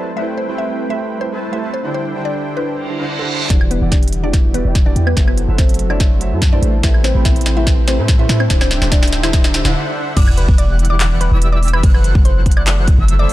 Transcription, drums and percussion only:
3.50 kick, snare, closed hi-hat
3.61 high woodblock
3.71 closed hi-hat
3.92 kick, snare, closed hi-hat
4.03 closed hi-hat
4.08 closed hi-hat
4.13 closed hi-hat
4.33 kick, snare, closed hi-hat
4.54 closed hi-hat
4.75 kick, snare, closed hi-hat
4.96 closed hi-hat
5.07 high woodblock
5.17 kick, snare, closed hi-hat
5.28 high woodblock
5.38 closed hi-hat
5.58 kick, snare, closed hi-hat
5.69 closed hi-hat
5.74 closed hi-hat
5.79 closed hi-hat
5.90 high woodblock
6.00 kick, snare, closed hi-hat
6.21 closed hi-hat
6.42 kick, snare, closed hi-hat
6.63 closed hi-hat
6.83 kick, snare, closed hi-hat
6.94 high woodblock
7.04 snare, closed hi-hat
7.25 kick, snare, closed hi-hat
7.36 closed hi-hat
7.41 closed hi-hat
7.46 snare, closed hi-hat
7.67 kick, snare, closed hi-hat
7.88 snare, closed hi-hat
8.08 kick, snare, closed hi-hat
8.29 snare, closed hi-hat
8.40 high woodblock
8.50 kick, snare, closed hi-hat
8.61 snare, high woodblock
8.71 snare, closed hi-hat
8.82 snare
8.92 kick, snare, closed hi-hat
9.03 snare, closed hi-hat
9.07 closed hi-hat
9.12 snare, closed hi-hat
9.23 snare, high woodblock
9.33 kick, snare, closed hi-hat
9.44 snare
9.54 snare, closed hi-hat
9.65 snare
10.17 kick, closed hi-hat, crash
10.28 high woodblock
10.37 closed hi-hat
10.48 kick
10.58 closed hi-hat
10.79 closed hi-hat
10.85 closed hi-hat
11.00 clap, closed hi-hat, crash
11.21 closed hi-hat
11.42 closed hi-hat
11.63 open hi-hat
11.68 closed hi-hat
11.74 high woodblock
11.83 kick, closed hi-hat, crash
11.94 high woodblock
12.04 closed hi-hat
12.15 kick
12.25 closed hi-hat
12.46 kick, closed hi-hat
12.51 closed hi-hat
12.57 high woodblock
12.67 clap, closed hi-hat, crash
12.88 kick, closed hi-hat
13.08 closed hi-hat
13.29 open hi-hat

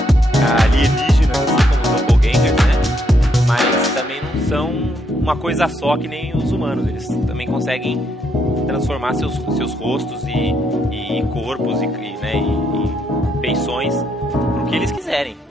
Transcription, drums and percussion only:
0.09 kick, closed hi-hat, tambourine, shaker
0.22 closed hi-hat, tambourine, shaker
0.33 open hi-hat, tambourine, high conga, shaker
0.47 closed hi-hat, tambourine, shaker
0.59 kick, clap, closed hi-hat, tambourine, shaker
0.72 closed hi-hat, tambourine, shaker
0.83 open hi-hat, tambourine, low conga, shaker
0.97 closed hi-hat, tambourine, shaker
1.09 kick, closed hi-hat, tambourine, shaker
1.22 closed hi-hat, tambourine, low conga, shaker
1.33 open hi-hat, tambourine, high conga, shaker
1.47 closed hi-hat, tambourine, shaker
1.59 kick, clap, closed hi-hat, tambourine, shaker
1.72 closed hi-hat, tambourine, shaker
1.84 open hi-hat, tambourine, shaker
1.97 closed hi-hat, tambourine, shaker
2.09 kick, closed hi-hat, tambourine, shaker
2.22 closed hi-hat, tambourine, high conga, shaker
2.33 open hi-hat, tambourine, high conga, shaker
2.47 closed hi-hat, tambourine, low conga, shaker
2.59 kick, clap, closed hi-hat, shaker
2.73 closed hi-hat, tambourine, shaker
2.83 open hi-hat, tambourine, low conga, shaker
2.96 closed hi-hat, tambourine, shaker
3.09 kick, closed hi-hat, tambourine, shaker
3.22 clap, closed hi-hat, tambourine, low conga, shaker
3.34 open hi-hat, tambourine, high conga, shaker
3.47 open hi-hat, tambourine, shaker
3.59 clap, closed hi-hat, tambourine, shaker
3.72 closed hi-hat, tambourine, shaker
3.84 open hi-hat, tambourine, shaker
3.97 closed hi-hat, tambourine, shaker
4.09 tambourine, crash
4.22 tambourine, high conga
4.34 tambourine, high conga
4.47 tambourine, low conga
4.59 tambourine
4.84 tambourine, low conga
4.97 tambourine
5.21 tambourine, low conga
5.34 tambourine, high conga
5.73 tambourine
6.09 tambourine
6.23 tambourine, high conga
6.34 tambourine, high conga
6.47 tambourine, low conga
6.73 tambourine
6.84 tambourine, low conga
6.98 tambourine
7.22 tambourine, low conga
7.33 tambourine, high conga
7.47 tambourine
7.59 tambourine
7.73 tambourine
7.84 tambourine
7.98 tambourine
8.10 tambourine
8.22 tambourine, high conga
8.34 tambourine, high conga
8.47 tambourine, low conga
8.60 tambourine
8.73 tambourine
8.84 tambourine, low conga
8.97 tambourine
9.09 tambourine
9.23 tambourine, low conga
9.34 tambourine, high conga
9.48 tambourine
9.59 tambourine
9.72 tambourine
9.84 tambourine
9.98 tambourine
10.10 tambourine
10.23 tambourine, high conga
10.34 tambourine, high conga
10.47 tambourine, low conga
10.60 tambourine
10.73 tambourine
10.84 tambourine, low conga
10.98 tambourine
11.09 tambourine
11.22 tambourine, low conga
11.34 tambourine, high conga
11.48 tambourine
11.59 tambourine
11.85 tambourine
11.97 tambourine
12.09 tambourine
12.22 tambourine, high conga
12.33 tambourine, high conga
12.47 tambourine, low conga
12.59 tambourine
12.72 tambourine
12.84 tambourine, low conga
12.98 tambourine
13.09 tambourine
13.23 tambourine, low conga
13.34 tambourine, high conga
13.47 tambourine
13.59 tambourine
13.72 tambourine
13.84 tambourine
13.97 tambourine
14.09 tambourine
14.22 tambourine, high conga
14.33 tambourine, high conga
14.47 tambourine, low conga
14.59 tambourine
14.72 tambourine
14.84 tambourine, low conga

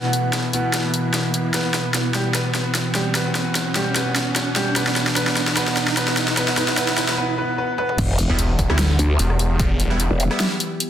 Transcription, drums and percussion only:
0.13 closed hi-hat
0.33 snare, closed hi-hat
0.53 closed hi-hat
0.74 snare, closed hi-hat
0.94 closed hi-hat
1.14 snare, closed hi-hat
1.34 closed hi-hat
1.54 snare, closed hi-hat
1.74 snare, closed hi-hat
1.94 snare, closed hi-hat
2.14 snare, closed hi-hat
2.35 snare, closed hi-hat
2.55 snare, closed hi-hat
2.75 snare, closed hi-hat
2.95 snare, closed hi-hat
3.15 snare, closed hi-hat
3.35 snare, closed hi-hat
3.55 snare, closed hi-hat
3.75 snare, closed hi-hat
3.96 snare, closed hi-hat
4.16 snare, closed hi-hat
4.36 snare, closed hi-hat
4.56 snare, closed hi-hat
4.76 snare, closed hi-hat
4.87 snare
4.96 snare, closed hi-hat
5.07 snare
5.16 snare, closed hi-hat
5.27 snare
5.37 snare, closed hi-hat
5.48 snare
5.57 snare, closed hi-hat
5.68 snare
5.77 snare, closed hi-hat
5.88 snare
5.97 snare, closed hi-hat
6.08 snare
6.17 snare, closed hi-hat
6.28 snare
6.37 snare, closed hi-hat
6.48 snare
6.57 snare, closed hi-hat
6.68 snare
6.78 snare, closed hi-hat
6.88 snare
6.98 snare, closed hi-hat
7.09 snare
7.78 high tom
7.89 mid tom
7.98 kick, closed hi-hat, crash
8.19 closed hi-hat
8.39 closed hi-hat
8.59 kick, closed hi-hat
8.70 cross-stick
8.79 snare, closed hi-hat
8.99 closed hi-hat
9.19 closed hi-hat
9.30 cross-stick
9.39 closed hi-hat
9.59 kick, closed hi-hat
9.80 closed hi-hat
10.00 closed hi-hat
10.20 closed hi-hat
10.31 cross-stick
10.40 snare, closed hi-hat
10.60 closed hi-hat
10.80 closed hi-hat

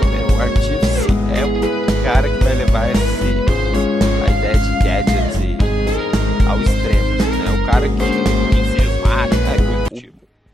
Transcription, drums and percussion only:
0.03 kick, closed hi-hat
0.29 kick, closed hi-hat
0.56 kick, closed hi-hat
0.83 snare, closed hi-hat
1.09 kick, closed hi-hat
1.35 closed hi-hat
1.62 closed hi-hat
1.88 snare, closed hi-hat
2.15 kick, closed hi-hat
2.41 kick, closed hi-hat
2.68 kick, closed hi-hat
2.94 snare, closed hi-hat
3.08 closed hi-hat
3.21 closed hi-hat
3.48 kick, closed hi-hat
3.74 closed hi-hat
4.01 snare, closed hi-hat
4.28 kick, closed hi-hat
4.54 kick, closed hi-hat
4.81 kick, closed hi-hat
5.07 snare, closed hi-hat
5.34 closed hi-hat
5.60 kick, closed hi-hat
5.87 closed hi-hat
6.13 snare, closed hi-hat
6.40 kick, closed hi-hat
6.66 kick, closed hi-hat
6.93 kick, closed hi-hat
7.20 snare, closed hi-hat
7.33 closed hi-hat
7.46 closed hi-hat
7.73 kick, closed hi-hat
7.99 closed hi-hat
8.12 closed hi-hat
8.26 snare, closed hi-hat
8.52 kick, closed hi-hat
8.79 kick, closed hi-hat
9.05 kick, closed hi-hat
9.32 snare, closed hi-hat
9.45 closed hi-hat
9.58 kick, closed hi-hat
9.85 closed hi-hat

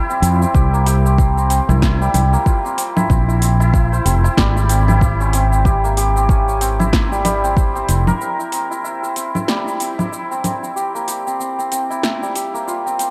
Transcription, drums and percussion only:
0.10 shaker
0.23 open hi-hat, shaker
0.42 shaker
0.55 kick, shaker
0.74 shaker
0.86 open hi-hat, shaker
1.06 shaker
1.18 kick, shaker
1.38 shaker
1.50 open hi-hat, shaker
1.69 low conga, shaker
1.82 kick, snare, shaker
2.02 shaker
2.14 open hi-hat, low conga, shaker
2.34 shaker
2.46 kick, shaker
2.66 shaker
2.78 open hi-hat, shaker
2.97 low conga, shaker
3.10 kick, shaker
3.30 shaker
3.42 open hi-hat, shaker
3.61 shaker
3.74 kick, shaker
3.94 shaker
4.06 open hi-hat, shaker
4.25 shaker
4.37 kick, snare, shaker
4.57 shaker
4.69 open hi-hat, shaker
4.88 low conga, shaker
5.01 kick, shaker
5.21 shaker
5.33 open hi-hat, shaker
5.53 shaker
5.65 kick, shaker
5.85 shaker
5.97 open hi-hat, shaker
6.17 shaker
6.29 kick, shaker
6.49 shaker
6.61 open hi-hat, shaker
6.80 low conga, shaker
6.93 kick, snare, shaker
7.13 shaker
7.25 open hi-hat, low conga, shaker
7.44 shaker
7.57 kick, shaker
7.76 shaker
7.89 open hi-hat, shaker
8.07 low conga, shaker
8.21 shaker
8.40 shaker
8.52 open hi-hat, shaker
8.72 shaker
8.85 shaker
9.04 shaker
9.16 open hi-hat, shaker
9.35 low conga, shaker
9.48 snare, shaker
9.68 shaker
9.80 open hi-hat, shaker
9.99 low conga, shaker
10.13 shaker
10.32 shaker
10.44 open hi-hat, low conga, shaker
10.64 shaker
10.77 shaker
10.96 shaker
11.08 open hi-hat, shaker
11.27 shaker
11.41 shaker
11.60 shaker
11.72 open hi-hat, shaker
11.91 shaker
12.03 snare, shaker
12.23 shaker
12.35 open hi-hat, shaker
12.55 shaker
12.68 shaker
12.87 shaker
12.99 open hi-hat, shaker

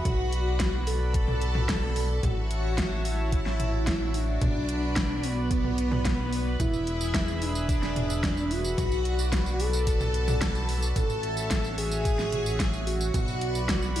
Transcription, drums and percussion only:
0.05 kick, closed hi-hat, mid tom
0.33 closed hi-hat
0.60 kick, snare, closed hi-hat
0.87 open hi-hat
1.14 kick, closed hi-hat
1.28 mid tom
1.42 closed hi-hat
1.55 mid tom
1.69 kick, snare, closed hi-hat
1.96 open hi-hat
2.23 kick, closed hi-hat, mid tom
2.51 closed hi-hat
2.78 kick, snare, closed hi-hat
3.05 open hi-hat
3.32 kick, closed hi-hat
3.46 snare
3.60 closed hi-hat, mid tom
3.87 kick, snare, closed hi-hat
4.14 open hi-hat
4.41 kick, closed hi-hat, mid tom
4.69 closed hi-hat
4.96 kick, snare, closed hi-hat
5.23 open hi-hat
5.51 kick, closed hi-hat
5.64 mid tom
5.78 closed hi-hat
5.92 mid tom
6.05 kick, snare, closed hi-hat
6.33 open hi-hat
6.60 kick, closed hi-hat, mid tom, tambourine
6.73 tambourine
6.87 closed hi-hat
7.01 tambourine
7.14 kick, snare, closed hi-hat, tambourine
7.28 tambourine
7.42 open hi-hat
7.55 tambourine
7.69 kick, closed hi-hat, tambourine
7.83 snare, tambourine
7.96 closed hi-hat, mid tom
8.10 tambourine
8.23 kick, snare, closed hi-hat, tambourine
8.37 tambourine
8.51 open hi-hat
8.65 tambourine
8.78 kick, closed hi-hat, mid tom, tambourine
8.92 tambourine
9.05 closed hi-hat
9.19 tambourine
9.32 kick, snare, closed hi-hat, tambourine
9.46 tambourine
9.60 open hi-hat
9.73 tambourine
9.87 kick, closed hi-hat, tambourine
10.01 mid tom, tambourine
10.14 closed hi-hat
10.28 mid tom, tambourine
10.41 kick, snare, closed hi-hat, tambourine
10.55 tambourine
10.69 open hi-hat
10.82 tambourine
10.96 kick, closed hi-hat, mid tom, tambourine
11.10 tambourine
11.23 closed hi-hat
11.37 tambourine
11.51 kick, snare, closed hi-hat, tambourine
11.64 tambourine
11.78 open hi-hat
11.91 tambourine
12.05 kick, closed hi-hat, tambourine
12.19 snare, tambourine
12.32 closed hi-hat, mid tom
12.46 tambourine
12.60 kick, snare, closed hi-hat, tambourine
12.73 tambourine
12.87 open hi-hat
13.01 tambourine
13.14 kick, closed hi-hat, mid tom, tambourine
13.28 tambourine
13.41 closed hi-hat
13.55 tambourine
13.69 kick, snare, closed hi-hat, tambourine
13.82 tambourine
13.96 open hi-hat

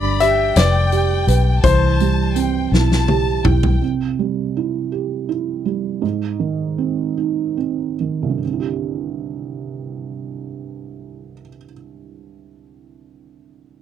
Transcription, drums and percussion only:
0.20 closed hi-hat
0.56 snare, closed hi-hat
0.92 closed hi-hat
1.28 closed hi-hat
1.64 kick, closed hi-hat
2.00 closed hi-hat
2.36 closed hi-hat
2.74 snare
2.92 snare
3.08 high tom
3.45 mid tom
3.63 floor tom

